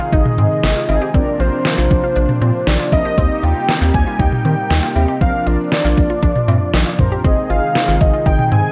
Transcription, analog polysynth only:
0.89 1.11 C4 medium
0.89 1.11 D#4 medium
0.89 1.11 G#4 loud
1.15 2.03 C4 medium
1.15 2.03 D4 medium
1.15 2.03 A#4 medium
2.92 3.14 C4 medium
2.92 3.14 D4 medium
2.92 3.14 A#4 medium
3.18 4.06 C4 medium
3.18 4.06 D#4 medium
3.18 4.06 G4 medium
4.96 5.18 C4 medium
4.96 5.18 D#4 medium
4.96 5.18 G4 loud
5.21 6.09 C4 medium
5.21 6.09 D4 medium
5.21 6.09 A#4 medium
6.99 7.21 C4 medium
6.99 7.21 D4 medium
6.99 7.21 A#4 medium
7.25 8.13 C4 medium
7.25 8.13 D#4 medium
7.25 8.13 G#4 medium

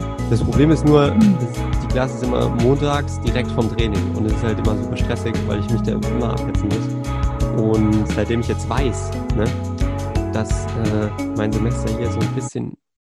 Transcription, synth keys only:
0.00 0.15 C#4 medium
0.19 2.90 B3 medium
3.28 3.99 A3 medium
3.96 4.32 B3 medium
4.32 4.64 C#4 medium
4.65 5.01 B3 loud
5.01 5.36 A3 medium
5.36 5.70 G#3 medium
5.71 6.05 G#3 medium
6.06 6.40 A3 medium
6.40 7.72 C#4 medium
8.80 9.11 A3 medium
9.15 9.84 B3 medium
9.81 10.17 C#4 medium
10.16 10.81 E4 loud
10.84 10.98 D#4 medium
11.18 12.49 C#4 medium

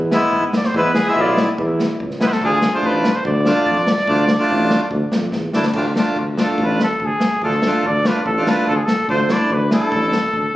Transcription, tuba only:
0.00 0.16 E2 loud
0.32 0.58 G#2 medium
0.75 1.00 E2 medium
1.17 1.42 B1 loud
1.59 1.84 E2 loud
2.00 2.25 C#2 medium
2.42 2.67 D2 medium
2.83 3.08 A1 medium
3.25 3.50 D2 loud
3.67 3.92 F2 medium
4.08 4.33 D2 loud
4.49 4.74 A1 medium
4.91 5.04 D2 loud
5.12 5.31 F2 medium
5.32 5.51 E2 medium
5.54 5.73 D2 medium
5.74 5.99 D2 medium
6.17 6.42 D2 medium
6.58 6.83 A1 loud
7.00 7.12 D2 medium
7.42 7.67 D2 medium
7.83 8.08 D2 medium
8.26 8.51 A1 medium
8.68 8.80 D2 medium
9.09 9.34 D2 medium
9.50 9.75 D2 medium
9.92 10.17 A1 loud
10.34 10.46 D2 medium

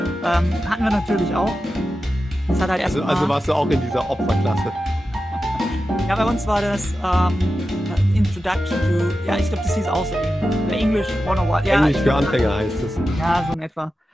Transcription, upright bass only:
0.05 0.33 F2 medium
0.34 0.61 D#2 medium
0.62 0.90 F2 medium
0.90 1.06 A#1 medium
1.07 muted upright bass stroke soft
1.19 1.46 C2 medium
1.47 1.74 D2 medium
1.75 2.02 D#2 medium
2.03 2.31 C2 medium
2.31 2.59 C#2 medium
2.59 2.87 D#2 medium
2.88 3.15 A#2 medium
3.16 3.44 G#2 medium
3.44 3.72 G2 medium
3.72 4.00 F2 medium
4.01 4.29 D#2 medium
4.29 4.57 G2 medium
4.57 4.85 F2 medium
4.86 4.96 D#2 medium
4.96 5.04 C#2 soft
5.05 5.14 A#1 medium
5.14 5.42 E2 medium
5.42 5.58 C2 medium
5.60 muted upright bass stroke soft
5.71 5.98 C#2 medium
5.99 6.26 A1 medium
6.27 6.55 A#1 medium
6.56 6.83 C2 medium
6.84 7.11 D2 medium
7.12 7.40 E2 medium
7.40 7.68 F2 medium
7.69 7.96 G#2 medium
7.97 8.24 G2 medium
8.25 8.41 F2 medium
8.42 muted upright bass stroke soft
8.54 8.81 D#2 medium
8.81 9.09 G2 medium
9.10 9.38 F2 medium
9.38 9.66 D#2 medium
9.66 9.94 F2 medium
9.95 10.23 F1 medium
10.23 10.51 G1 medium
10.52 10.79 A1 medium
10.80 11.08 A#1 medium
11.08 11.36 C2 medium
11.37 11.64 G#1 medium
11.65 11.92 B1 medium
11.93 12.21 C2 medium
12.21 12.49 G2 medium
12.49 12.76 F2 medium
12.77 12.87 C3 medium
12.87 12.96 A2 medium
12.96 13.05 F2 medium
13.06 13.15 A#1 medium
13.15 13.24 G#1 soft
13.25 13.34 F1 medium
13.34 13.54 C2 medium

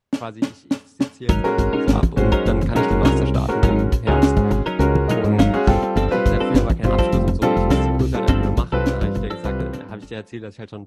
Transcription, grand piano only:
1.44 1.96 G#3 medium
1.44 1.96 C#4 medium
1.44 1.96 F#4 medium
1.44 1.96 A#4 loud
2.16 2.59 G#3 medium
2.16 2.59 C#4 medium
2.16 2.59 F#4 medium
2.16 2.59 C5 medium
2.76 3.28 G#3 medium
2.76 3.28 C#4 medium
2.76 3.28 F#4 medium
2.76 3.28 A#4 medium
3.48 3.90 G#3 medium
3.48 3.90 C#4 medium
3.48 3.90 F#4 medium
3.48 3.90 A#4 medium
4.07 4.59 G#3 medium
4.07 4.59 C#4 medium
4.07 4.59 F#4 medium
4.07 4.59 G#4 medium
4.79 5.31 G#3 medium
4.79 5.32 C#4 medium
4.79 5.31 F#4 medium
4.79 5.32 A#4 medium
5.08 5.36 D#5 medium
5.38 5.65 F5 medium
5.53 5.67 G#3 medium
5.53 5.68 C#4 medium
5.53 5.67 F#4 medium
5.53 5.68 G#4 loud
5.67 6.02 G3 medium
5.67 6.03 C4 medium
5.67 6.02 F4 medium
5.67 6.03 A4 medium
5.67 5.94 G5 medium
6.11 6.62 G3 medium
6.11 6.62 C4 medium
6.11 6.62 F4 medium
6.11 6.63 B4 loud
6.84 7.26 G3 medium
6.84 7.26 C4 medium
6.84 7.26 F4 medium
6.84 7.26 C5 medium
7.43 7.94 G3 medium
7.43 7.94 C4 medium
7.43 7.94 F4 medium
7.43 7.94 A4 medium
8.15 8.55 G3 medium
8.15 8.55 C4 medium
8.15 8.55 F4 medium
8.15 8.55 A4 medium
8.73 9.24 G3 medium
8.73 9.24 C4 medium
8.73 9.24 F4 medium
8.73 9.24 B4 medium
9.45 9.97 G3 medium
9.45 9.97 C4 medium
9.45 9.97 F4 medium
9.45 9.97 B4 medium
10.18 10.56 G3 medium
10.18 10.56 C4 medium
10.18 10.56 F4 medium
10.18 10.56 A4 medium

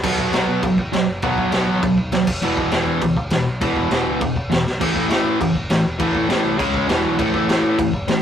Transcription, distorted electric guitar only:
0.04 0.32 B2 medium
0.04 0.32 F#3 medium
0.04 0.33 B3 medium
0.33 0.62 B2 medium
0.33 0.62 F#3 loud
0.33 0.63 B3 loud
0.63 0.76 B2 medium
0.63 0.77 F#3 medium
0.93 1.06 B2 medium
0.93 1.06 F#3 loud
1.23 1.51 B2 medium
1.23 1.52 F#3 medium
1.23 1.52 B3 medium
1.52 1.81 B2 medium
1.52 1.81 F#3 loud
1.52 1.82 B3 loud
1.83 1.96 B2 medium
1.83 1.96 F#3 medium
2.12 2.26 B2 medium
2.12 2.26 F#3 medium
2.42 2.70 E2 medium
2.42 2.71 B2 medium
2.42 2.71 E3 medium
2.72 3.01 E2 loud
2.72 3.01 B2 loud
2.72 3.01 E3 loud
3.02 3.15 E2 medium
3.02 3.16 B2 medium
3.32 3.45 E2 medium
3.32 3.45 B2 medium
3.61 3.90 E2 medium
3.61 3.90 B2 medium
3.61 3.91 E3 medium
3.91 4.19 E2 medium
3.91 4.19 B2 medium
3.91 4.20 E3 loud
4.20 4.34 E2 medium
4.20 4.34 B2 medium
4.50 4.64 E2 medium
4.50 4.64 B2 medium
4.81 5.09 A2 medium
4.81 5.09 E3 medium
4.81 5.09 A3 medium
5.10 5.39 A2 medium
5.10 5.39 E3 loud
5.10 5.39 A3 loud
5.40 5.54 A2 medium
5.40 5.54 E3 medium
5.70 5.84 A2 medium
5.70 5.84 E3 medium
5.99 6.27 A2 medium
5.99 6.28 E3 medium
5.99 6.28 A3 medium
6.28 6.58 A2 loud
6.28 6.58 E3 medium
6.28 6.58 A3 loud
6.58 6.88 C#3 medium
6.58 6.88 G#3 medium
6.58 6.88 C#4 medium
6.88 7.17 E2 medium
6.88 7.17 B2 loud
6.88 7.17 E3 loud
7.18 7.47 A2 medium
7.18 7.48 E3 medium
7.18 7.48 A3 loud
7.48 7.77 A2 medium
7.48 7.77 E3 loud
7.48 7.78 A3 loud
7.78 7.92 A2 medium
7.78 7.92 E3 medium
8.08 8.21 A2 medium
8.08 8.21 E3 medium

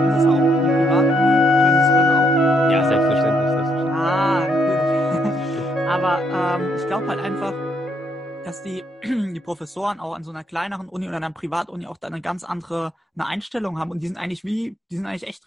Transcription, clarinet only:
0.00 0.26 D#5 medium
0.68 1.11 C#5 medium
1.09 2.39 F#5 loud
2.37 2.81 E5 medium
2.80 3.64 D#5 medium
4.07 4.50 C#5 medium
4.49 5.33 D#5 loud
5.76 6.19 C#5 loud
6.18 6.58 B4 loud
6.59 7.03 A4 medium
7.01 7.46 G#4 medium
7.44 7.89 B4 medium
7.87 10.40 C#5 loud

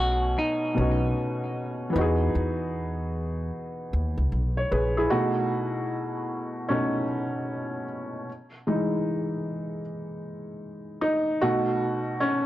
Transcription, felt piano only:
0.00 0.70 B2 medium
0.00 0.76 A3 medium
0.00 0.72 B3 medium
0.00 0.73 C#4 medium
0.00 0.75 D#4 medium
0.74 1.94 B2 soft
0.74 1.91 B3 soft
0.74 1.96 C#4 soft
0.79 1.94 D#4 soft
0.79 1.97 F#4 medium
1.90 5.04 E3 medium
1.90 5.06 B3 medium
1.96 4.28 D#4 medium
1.96 4.30 F#4 medium
2.01 4.31 G#4 medium
4.57 4.71 C#5 medium
4.71 4.96 G#4 medium
4.71 4.95 B4 medium
4.97 5.35 E4 medium
4.97 5.35 G#4 medium
5.10 6.68 B2 soft
5.10 6.69 A3 soft
5.10 6.69 D#4 medium
5.10 6.73 F#4 medium
6.69 7.05 B2 soft
6.69 7.05 A3 soft
6.69 7.83 C#4 medium
6.69 7.05 D#4 soft
8.67 9.81 E3 soft
8.67 9.81 G#3 soft
8.67 9.82 D#4 medium
11.01 11.42 D#4 medium
11.41 11.99 B2 medium
11.41 11.99 A3 soft
11.41 12.00 D#4 medium
11.41 12.23 F#4 loud
12.20 12.46 C#4 medium

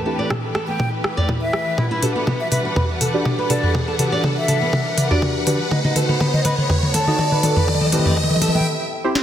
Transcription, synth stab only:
0.06 1.14 C4 medium
0.06 1.14 E4 medium
0.06 1.14 G4 medium
0.06 1.14 B4 medium
2.03 3.11 D4 medium
2.03 3.11 F#4 medium
2.03 3.11 G4 medium
2.03 3.11 B4 medium
3.14 3.47 D4 medium
3.14 3.47 F#4 medium
3.14 3.47 G4 medium
3.14 3.47 D5 loud
3.50 3.60 D4 medium
3.50 3.61 F#4 medium
3.50 3.60 G4 medium
3.50 3.60 B4 loud
3.99 5.08 D4 medium
3.99 5.08 F#4 medium
3.99 5.08 G4 medium
3.99 5.08 B4 medium
5.11 5.44 D4 loud
5.11 5.44 F#4 medium
5.11 5.44 G4 medium
5.11 5.44 D5 loud
5.47 5.57 D4 medium
5.47 5.57 F#4 medium
5.47 5.57 G4 medium
5.47 5.57 B4 loud
5.96 7.04 D#4 medium
5.96 7.04 F#4 medium
5.96 7.04 A4 medium
5.96 7.04 B4 medium
7.08 7.41 D#4 medium
7.08 7.41 F#4 medium
7.08 7.41 A4 medium
7.08 7.41 D#5 loud
7.43 7.54 D#4 medium
7.43 7.54 F#4 medium
7.43 7.54 A4 medium
7.43 7.54 B4 loud
7.93 9.01 C4 medium
7.93 9.01 E4 medium
7.93 9.01 G4 medium
7.93 9.01 B4 medium
9.04 9.23 C4 loud
9.04 9.23 E4 medium
9.04 9.23 G4 medium
9.04 9.23 C5 loud

